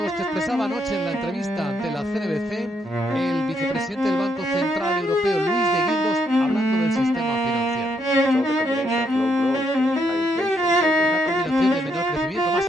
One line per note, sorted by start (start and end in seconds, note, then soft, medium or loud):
0.07 0.28 F4 medium
0.27 0.49 D#4 medium
0.50 0.71 C4 medium
0.70 1.14 C#4 medium
1.13 1.35 A#3 medium
1.35 1.78 G3 medium
1.79 2.01 A#3 medium
2.00 2.86 G#3 medium
2.88 3.09 A#2 medium
3.10 3.53 C4 medium
3.55 3.75 C#4 medium
3.74 3.82 A#3 medium
3.95 4.38 C4 medium
4.40 4.60 C#4 medium
4.61 4.82 D#4 medium
4.83 5.03 F4 medium
5.04 5.24 G#4 medium
5.25 5.46 G4 medium
5.47 5.88 F4 medium
5.87 6.30 D#4 medium
6.30 6.51 C4 medium
6.52 6.94 A3 medium
6.96 7.16 C4 medium
7.16 8.00 A#3 medium
8.02 8.23 C#4 loud
8.25 8.46 C4 medium
8.45 8.67 D#4 medium
8.68 8.89 C#4 medium
8.88 9.09 A#3 medium
9.09 9.51 C4 medium
9.54 9.75 C#4 medium
9.74 9.96 C4 medium
9.96 10.39 E4 medium
10.40 10.61 G4 medium
10.60 10.82 F4 loud
10.82 11.27 D#4 medium
11.28 11.49 F4 medium
11.49 11.71 C4 medium
11.71 11.93 C#4 medium
11.92 12.14 F4 medium
12.15 12.23 D#4 medium
12.35 12.57 F4 medium
12.58 12.67 G4 medium